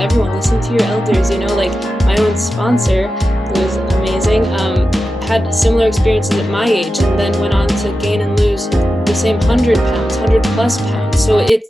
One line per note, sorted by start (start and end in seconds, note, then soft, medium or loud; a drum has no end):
0.00 0.28 A#3 soft
0.00 1.09 A#3 medium
0.00 0.28 D#4 medium
0.00 1.10 D#4 medium
0.00 0.26 G4 medium
0.00 1.11 G4 medium
0.00 1.12 C5 medium
0.10 0.38 G2 medium
0.10 kick medium
0.10 closed hi-hat medium
0.27 0.44 A#3 medium
0.27 0.45 D#4 medium
0.27 0.45 G4 medium
0.44 1.14 A#2 medium
0.44 0.77 C3 medium
0.44 0.77 A#3 medium
0.44 0.78 D#4 medium
0.44 0.79 G4 medium
0.44 kick medium
0.44 closed hi-hat medium
0.78 1.12 C3 medium
0.78 1.14 A#3 medium
0.78 1.14 D#4 medium
0.78 1.14 G4 medium
0.78 snare loud
0.78 closed hi-hat medium
1.12 1.70 A#1 medium
1.12 1.31 A#2 medium
1.12 1.31 G#3 medium
1.12 3.50 A#3 medium
1.12 1.30 C#4 medium
1.12 3.51 F4 medium
1.12 1.29 F4 medium
1.12 3.52 G#4 medium
1.12 kick loud
1.12 closed hi-hat medium
1.17 3.53 C#5 medium
1.30 1.48 G#3 soft
1.30 1.48 C#4 medium
1.30 1.48 F4 medium
1.30 closed hi-hat medium
1.48 1.66 A#2 medium
1.48 1.66 G#3 medium
1.48 1.65 C#4 medium
1.48 1.64 F4 medium
1.48 closed hi-hat medium
1.65 1.82 G#3 soft
1.65 1.83 C#4 medium
1.65 1.83 F4 medium
1.65 snare soft
1.82 2.17 A#2 medium
1.82 2.17 G#3 medium
1.82 2.18 C#4 medium
1.82 2.19 F4 medium
1.82 closed hi-hat medium
2.00 2.14 A#1 medium
2.00 kick medium
2.00 closed hi-hat soft
2.17 2.45 F2 medium
2.17 2.69 A#2 medium
2.17 2.70 G#3 medium
2.17 2.70 C#4 medium
2.17 2.68 F4 medium
2.17 snare loud
2.17 closed hi-hat medium
2.51 2.93 A#2 medium
2.51 closed hi-hat medium
2.69 3.05 G#3 medium
2.69 3.04 C#4 medium
2.69 3.03 F4 medium
2.86 kick medium
2.86 closed hi-hat medium
3.04 3.20 G#3 soft
3.04 3.21 C#4 medium
3.04 3.21 F4 medium
3.20 3.49 A#1 medium
3.20 3.53 A#2 medium
3.20 3.54 G#3 medium
3.20 3.54 C#4 medium
3.20 3.55 F4 medium
3.20 kick medium
3.20 closed hi-hat medium
3.54 3.83 C2 medium
3.54 3.88 A#2 medium
3.54 3.89 G#3 medium
3.54 4.24 A#3 medium
3.54 3.90 C#4 medium
3.54 4.22 F4 soft
3.54 3.91 F4 medium
3.54 4.24 G#4 soft
3.54 3.63 C5 soft
3.54 snare loud
3.54 closed hi-hat medium
3.64 4.29 C#5 medium
3.90 4.18 A#1 medium
3.90 4.07 A#2 medium
3.90 4.08 G#3 medium
3.90 4.07 C#4 medium
3.90 4.05 F4 medium
3.90 kick medium
3.90 closed hi-hat medium
4.07 4.24 G#3 soft
4.07 4.25 C#4 soft
4.07 4.24 F4 medium
4.07 closed hi-hat medium
4.22 4.42 F2 medium
4.22 4.66 F2 loud
4.22 4.42 D#3 medium
4.22 4.42 G#3 medium
4.22 6.95 C4 medium
4.22 4.40 C4 medium
4.22 6.96 F4 medium
4.22 6.97 G#4 medium
4.22 kick medium
4.22 closed hi-hat medium
4.27 6.98 D#5 medium
4.41 4.58 D#3 soft
4.41 4.59 G#3 medium
4.41 4.59 C4 medium
4.41 snare soft
4.58 4.92 F2 medium
4.58 4.93 D#3 medium
4.58 4.93 G#3 medium
4.58 4.94 C4 medium
4.58 closed hi-hat medium
4.76 4.94 F2 medium
4.76 kick medium
4.93 5.21 C2 medium
4.93 5.45 F2 medium
4.93 5.46 D#3 medium
4.93 5.45 G#3 medium
4.93 5.44 C4 medium
4.93 snare loud
4.93 closed hi-hat medium
5.27 5.55 F2 medium
5.27 closed hi-hat medium
5.45 5.81 D#3 soft
5.45 5.80 G#3 medium
5.45 5.78 C4 medium
5.62 5.90 C2 medium
5.62 kick medium
5.62 closed hi-hat medium
5.79 5.97 D#3 soft
5.79 5.98 G#3 medium
5.79 5.97 C4 medium
5.96 6.30 F2 medium
5.96 6.52 G2 medium
5.96 6.31 D#3 medium
5.96 6.32 C4 medium
5.96 kick medium
5.96 closed hi-hat medium
6.31 6.64 F2 medium
6.31 6.65 D#3 medium
6.31 6.67 C4 medium
6.31 snare loud
6.31 closed hi-hat medium
6.65 6.83 F2 medium
6.65 6.83 D#3 medium
6.65 6.83 G#3 medium
6.65 6.82 C4 medium
6.65 closed hi-hat medium
6.83 7.00 D#3 soft
6.83 7.01 G#3 medium
6.83 7.00 C4 medium
6.83 closed hi-hat medium
6.98 7.18 F2 medium
6.98 7.42 F2 loud
6.98 7.18 D#3 medium
6.98 7.18 G#3 medium
6.98 8.68 C4 medium
6.98 8.69 F4 medium
6.98 8.70 G#4 medium
6.98 kick medium
6.98 closed hi-hat medium
7.03 7.17 C4 medium
7.03 8.71 D#5 medium
7.18 7.35 D#3 soft
7.18 7.35 G#3 soft
7.18 7.35 C4 soft
7.18 snare soft
7.34 7.68 F2 medium
7.34 7.69 D#3 medium
7.34 7.70 G#3 medium
7.34 7.70 C4 medium
7.34 closed hi-hat medium
7.52 7.66 D#2 medium
7.52 kick medium
7.69 7.97 C2 loud
7.69 8.21 F2 medium
7.69 8.22 D#3 medium
7.69 8.22 G#3 medium
7.69 8.20 C4 medium
7.69 snare loud
7.69 closed hi-hat medium
8.03 8.45 G2 medium
8.03 closed hi-hat medium
8.21 8.57 D#3 medium
8.21 8.54 C4 medium
8.38 kick medium
8.38 closed hi-hat medium
8.55 8.72 D#3 soft
8.55 8.73 G#3 medium
8.55 8.73 C4 medium
8.72 9.05 F2 medium
8.72 9.00 F2 medium
8.72 9.06 D#3 medium
8.72 9.06 G#3 medium
8.72 9.72 C4 medium
8.72 9.07 C4 medium
8.72 9.76 F4 soft
8.72 9.76 G#4 soft
8.72 9.77 D#5 medium
8.72 kick medium
8.72 closed hi-hat medium
9.06 9.40 F2 medium
9.06 9.35 F2 medium
9.06 9.41 D#3 medium
9.06 9.42 G#3 medium
9.06 9.42 C4 medium
9.06 snare loud
9.06 closed hi-hat medium
9.41 9.69 D#2 medium
9.41 9.59 F2 medium
9.41 9.59 D#3 medium
9.41 9.58 G#3 medium
9.41 9.57 C4 medium
9.41 kick loud
9.41 closed hi-hat medium
9.58 9.77 D#3 soft
9.58 9.76 G#3 soft
9.58 9.76 C4 medium
9.58 closed hi-hat medium
9.73 10.17 C2 loud
9.73 9.93 C3 medium
9.73 9.93 A#3 medium
9.73 11.49 C4 medium
9.73 9.92 D#4 medium
9.73 11.49 G4 medium
9.73 9.91 G4 medium
9.73 11.49 A#4 medium
9.73 kick medium
9.73 closed hi-hat medium
9.78 11.49 D#5 medium
9.92 10.09 A#3 soft
9.92 10.09 D#4 medium
9.92 10.10 G4 medium
9.92 snare soft
10.09 10.43 C3 medium
10.09 10.43 A#3 medium
10.09 10.43 D#4 medium
10.09 10.44 G4 medium
10.09 closed hi-hat medium
10.27 10.41 C2 medium
10.27 kick medium
10.44 10.72 G2 medium
10.44 10.96 C3 medium
10.44 10.96 A#3 medium
10.44 10.96 D#4 medium
10.44 10.94 G4 medium
10.44 snare loud
10.44 closed hi-hat medium
10.78 11.07 G#2 medium
10.78 closed hi-hat medium
10.95 11.32 A#3 medium
10.95 11.31 D#4 medium
10.95 11.29 G4 medium
11.13 11.41 G2 medium
11.13 kick medium
11.13 closed hi-hat medium
11.30 11.47 A#3 medium
11.30 11.47 D#4 medium
11.30 11.48 G4 medium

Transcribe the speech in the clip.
everyone, listen to your elders, you know, like my own sponsor was amazing. Um, had similar experiences at my age and then went on to gain and lose the same 100 pounds 100 plus pounds. So it